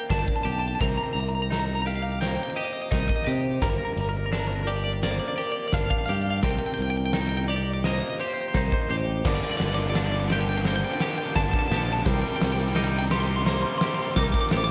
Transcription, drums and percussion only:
0.10 kick, snare, closed hi-hat
0.28 kick
0.46 closed hi-hat
0.81 kick, snare, closed hi-hat
1.16 closed hi-hat
1.52 snare, closed hi-hat
1.87 closed hi-hat
2.22 snare, closed hi-hat
2.57 closed hi-hat
2.92 kick, snare, closed hi-hat
3.09 kick
3.27 closed hi-hat
3.62 kick, snare, closed hi-hat
3.97 closed hi-hat
4.33 snare, closed hi-hat
4.68 closed hi-hat
5.03 snare, closed hi-hat
5.38 closed hi-hat
5.72 kick, snare, closed hi-hat
5.91 kick
6.08 closed hi-hat
6.43 kick, snare, closed hi-hat
6.78 closed hi-hat
7.13 snare, closed hi-hat
7.49 closed hi-hat
7.84 snare, closed hi-hat
8.19 closed hi-hat
8.54 kick, snare, closed hi-hat
8.72 kick
8.90 closed hi-hat
9.25 kick, snare, crash
9.60 snare, closed hi-hat
9.95 snare, closed hi-hat
10.30 snare, closed hi-hat
10.65 snare, closed hi-hat
11.00 snare, closed hi-hat
11.35 kick, snare, closed hi-hat
11.53 kick
11.72 snare, closed hi-hat
12.06 kick, snare
12.41 snare
12.76 snare
13.11 snare
13.46 snare
13.81 snare
14.16 kick, snare
14.34 kick
14.51 snare

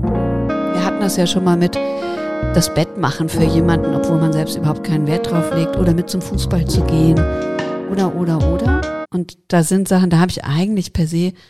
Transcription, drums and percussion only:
6.74 kick, closed hi-hat
7.17 kick, closed hi-hat
7.42 closed hi-hat
7.59 cross-stick, closed hi-hat
7.99 closed hi-hat
8.40 kick, closed hi-hat
8.65 kick
8.83 closed hi-hat

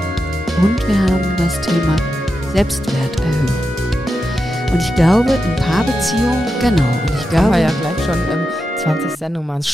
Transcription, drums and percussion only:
0.02 closed hi-hat
0.17 kick, closed hi-hat
0.33 closed hi-hat
0.47 snare, tambourine
0.63 closed hi-hat
0.78 kick, open hi-hat
0.93 closed hi-hat
1.08 kick, closed hi-hat
1.23 closed hi-hat
1.38 closed hi-hat
1.53 closed hi-hat
1.68 snare, tambourine
1.83 closed hi-hat
1.98 kick, closed hi-hat
2.13 closed hi-hat
2.28 kick, closed hi-hat
2.43 closed hi-hat
2.58 kick, closed hi-hat
2.73 closed hi-hat
2.88 snare, tambourine
3.03 closed hi-hat
3.17 kick, closed hi-hat
3.33 closed hi-hat
3.48 closed hi-hat
3.63 closed hi-hat
3.77 closed hi-hat
3.92 kick, closed hi-hat
4.07 snare, tambourine
4.22 closed hi-hat
4.38 kick, closed hi-hat
4.53 closed hi-hat
4.68 kick, closed hi-hat
4.83 closed hi-hat
4.98 kick, closed hi-hat
5.13 closed hi-hat
5.28 snare, tambourine
5.43 closed hi-hat
5.58 kick, crash
5.73 closed hi-hat
5.87 closed hi-hat
6.03 closed hi-hat
6.17 closed hi-hat
6.32 closed hi-hat
6.47 snare, tambourine
6.63 closed hi-hat
6.78 kick, closed hi-hat
6.93 closed hi-hat
7.08 kick, closed hi-hat
7.23 closed hi-hat
7.38 kick, closed hi-hat
7.53 closed hi-hat
7.68 snare, tambourine
7.83 closed hi-hat
7.98 closed hi-hat
8.13 closed hi-hat

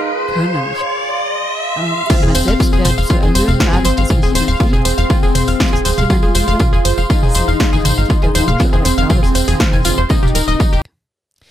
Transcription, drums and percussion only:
2.10 kick, tambourine, crash
2.23 mid tom, tambourine
2.35 open hi-hat, tambourine
2.48 tambourine
2.60 kick, tambourine
2.73 tambourine
2.85 mid tom, open hi-hat, tambourine
2.98 tambourine
3.10 kick, tambourine
3.22 tambourine
3.35 open hi-hat, tambourine
3.48 mid tom, tambourine
3.60 kick, snare, tambourine
3.73 tambourine
3.85 open hi-hat, tambourine
3.97 tambourine
4.10 kick, mid tom, tambourine
4.23 tambourine
4.35 open hi-hat, tambourine
4.48 tambourine
4.60 kick, tambourine
4.73 mid tom, tambourine
4.85 open hi-hat, tambourine
4.98 tambourine
5.10 kick, tambourine
5.23 tambourine
5.35 mid tom, open hi-hat, tambourine
5.47 open hi-hat, tambourine
5.60 kick, snare, tambourine
5.73 tambourine
5.85 open hi-hat, tambourine
5.98 mid tom, tambourine
6.10 kick, tambourine
6.22 tambourine
6.35 open hi-hat, tambourine
6.48 tambourine
6.59 kick, mid tom, tambourine
6.74 tambourine
6.85 open hi-hat, tambourine
6.98 tambourine
7.10 kick, tambourine
7.23 mid tom, tambourine
7.35 open hi-hat, tambourine
7.49 tambourine
7.60 kick, snare, tambourine
7.73 tambourine
7.85 mid tom, open hi-hat, tambourine
7.99 tambourine
8.10 kick, tambourine
8.24 tambourine
8.35 open hi-hat, tambourine
8.48 mid tom, tambourine
8.60 kick, tambourine
8.73 tambourine
8.85 open hi-hat, tambourine
8.98 tambourine
9.10 kick, mid tom, tambourine
9.24 tambourine
9.35 open hi-hat, tambourine
9.48 open hi-hat, tambourine
9.60 kick, snare, tambourine
9.73 mid tom, tambourine
9.85 open hi-hat, tambourine
9.98 tambourine
10.10 kick, tambourine
10.23 mid tom, tambourine
10.35 open hi-hat, tambourine
10.48 tambourine
10.60 kick, tambourine
10.73 tambourine

